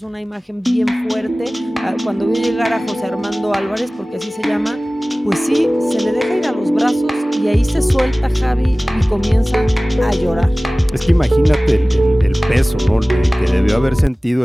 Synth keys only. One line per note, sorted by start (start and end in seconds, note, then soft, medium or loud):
0.66 1.87 B3 medium
1.10 2.32 C4 medium
1.28 2.20 E4 soft
2.21 3.43 E4 soft
4.44 5.65 D4 medium
5.33 6.55 E4 medium
5.51 6.66 A4 medium
5.64 6.81 B4 medium
6.65 7.73 D4 medium
7.77 8.99 F#4 medium
9.54 10.76 A4 medium
9.98 11.20 B4 medium
11.31 11.97 A4 medium
11.98 13.20 A4 medium
13.10 14.07 F#4 medium